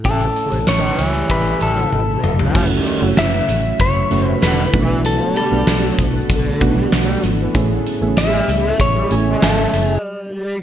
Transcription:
0.04 fingered electric bass A1, synth keys A2 A3 C#4 E4 A4, ambient pad C#3 E3 A3 E4, clean electric guitar A4, kick, closed hi-hat
0.20 closed hi-hat
0.36 closed hi-hat
0.52 fingered electric bass A1, closed hi-hat
0.67 fingered electric bass A1, clean electric guitar C#5, snare
0.83 closed hi-hat
0.99 fingered electric bass C#2, closed hi-hat
1.14 closed hi-hat
1.30 fingered electric bass A1, clean electric guitar B4, kick, closed hi-hat
1.45 closed hi-hat
1.61 fingered electric bass A1, clean electric guitar A4, closed hi-hat
1.77 closed hi-hat
1.92 fingered electric bass G#1, high tom
2.24 fingered electric bass F#1, mid tom
2.39 floor tom
2.54 fingered electric bass F#1, ambient pad C#3 F#3 A3 E4, synth keys A3 C#4 E4 F#4, kick, crash
2.86 closed hi-hat
3.02 fingered electric bass F#1, synth keys A3 C#4 E4 F#4
3.17 fingered electric bass F#1, clean electric guitar E5, snare, closed hi-hat
3.48 fingered electric bass A1, closed hi-hat
3.80 fingered electric bass F#1, clean electric guitar C#5, kick, closed hi-hat
4.11 fingered electric bass F#1, synth keys A3 C#4 E4 F#4, closed hi-hat
4.30 clean electric guitar B4
4.42 fingered electric bass E1, clean electric guitar B4, snare, closed hi-hat
4.73 fingered electric bass B1, synth keys B2 A3 B3 D4 F#4, ambient pad D3 B3 F#4, kick, closed hi-hat
5.05 clean electric guitar A4, closed hi-hat
5.36 clean electric guitar A4, closed hi-hat
5.51 fingered electric bass B1, synth keys A3 B3 D4 F#4
5.67 fingered electric bass B1, snare, closed hi-hat
5.99 fingered electric bass B1, kick, closed hi-hat
6.30 fingered electric bass B1, kick, closed hi-hat
6.61 fingered electric bass B1, synth keys A3 B3 D4 F#4, kick, closed hi-hat
6.92 fingered electric bass B1, snare, closed hi-hat
7.23 fingered electric bass G#1, closed hi-hat
7.54 fingered electric bass A1, synth keys A2 A3 C#4 E4 G#4, ambient pad C#3 E4, kick, closed hi-hat
7.86 closed hi-hat
8.01 fingered electric bass A1, synth keys A3 B3 E4 G#4
8.08 synth keys C#4
8.17 fingered electric bass A1, clean electric guitar E5, snare, closed hi-hat
8.48 fingered electric bass C#2, closed hi-hat
8.80 fingered electric bass A1, clean electric guitar C#5, kick, closed hi-hat
9.11 fingered electric bass A1, synth keys A3 C#4 E4 G#5, closed hi-hat
9.42 fingered electric bass G#1, clean electric guitar A4, snare, closed hi-hat
9.73 fingered electric bass F#1, closed hi-hat
9.84 clean electric guitar G#4

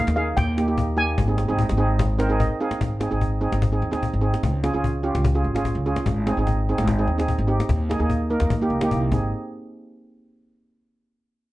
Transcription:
Already playing: steel pan F5
0.07 upright bass D#2, cajon slap
0.16 steel pan A#3 D#4 G#4 F5
0.28 cajon slap
0.37 upright bass D#2, steel pan G5, cajon bass
0.57 steel pan A#3 D#4 G4, cajon slap
0.67 steel pan A#3 D#4 G4, cajon slap
0.78 cajon bass
0.97 steel pan A#3 D#4 G4 G#5, cajon slap
1.09 cajon slap
1.18 upright bass G#1, cajon bass
1.28 steel pan C4 D#4 G#4
1.38 cajon slap
1.48 upright bass G#1, steel pan C4 D#4 G#4, cajon slap
1.59 cajon bass
1.69 upright bass G#1, cajon slap
1.77 steel pan C4 D#4 G#4
1.90 cajon slap
1.99 cajon bass
2.18 steel pan C4 D#4 A#4 C5, cajon slap
2.29 steel pan C4 D#4 G#4
2.40 steel pan D#5, cajon bass
2.60 steel pan C4 D#4 G#4 F5, cajon slap
2.71 cajon slap
2.81 upright bass G#1, cajon bass
3.00 steel pan C4 D#4 G#4, cajon slap
3.11 upright bass G#1, steel pan C4 D#4 G#4, cajon slap
3.21 cajon bass
3.41 steel pan C4 D#4 G#4, cajon slap
3.52 upright bass G#1, cajon slap
3.62 cajon bass
3.72 steel pan C4 D#4 G#4
3.82 upright bass D#2, cajon slap
3.91 steel pan C4 D#4 G#4, cajon slap
4.03 cajon bass
4.13 upright bass G#1
4.21 steel pan C4 D#4 G#4, cajon slap
4.34 cajon slap
4.43 upright bass C#2, cajon bass
4.64 steel pan C#4 F4 G#4, cajon slap
4.73 upright bass C#2, steel pan C#4 F4 G#4, cajon slap
4.84 cajon bass
5.03 steel pan C#4 F4 G4, cajon slap
5.15 upright bass C#2, cajon slap
5.25 cajon bass
5.35 steel pan C#4 F4 G#4
5.44 upright bass G#1, cajon slap
5.55 steel pan C#4 F4 G#4, cajon slap
5.65 cajon bass
5.75 upright bass C#2
5.86 steel pan C#4 F4 G#4, cajon slap
5.96 cajon slap
6.06 upright bass G#1, cajon bass
6.27 steel pan C4 D#4 G#4, cajon slap
6.37 upright bass G#1, steel pan C4 D#4 G#4, cajon slap
6.47 cajon bass
6.68 steel pan C4 D#4 G#4, cajon slap
6.78 upright bass G#1, cajon slap
6.88 cajon bass
6.99 steel pan C4 D#4 G#4
7.07 upright bass D#2, cajon slap
7.18 steel pan C4 D#4 G#4, cajon slap
7.28 cajon bass
7.38 upright bass G#1
7.47 steel pan C4 D#4 G4, cajon slap
7.60 cajon slap
7.69 upright bass D#2, cajon bass
7.89 steel pan A#3 D#4 G#4, cajon slap
7.99 upright bass D#2, steel pan A#3 D#4 G#4, cajon slap
8.10 cajon bass
8.30 steel pan A#3 D#4 A#4, cajon slap
8.40 upright bass D#2, cajon slap
8.50 upright bass D#2, cajon bass
8.61 steel pan A#3 D#4 G4
8.70 upright bass C#2, cajon slap
8.81 steel pan A#3 D#4 G4, cajon slap
8.91 upright bass C2, cajon bass
9.12 upright bass G#1, steel pan C4 D#4 G#4, cajon bass

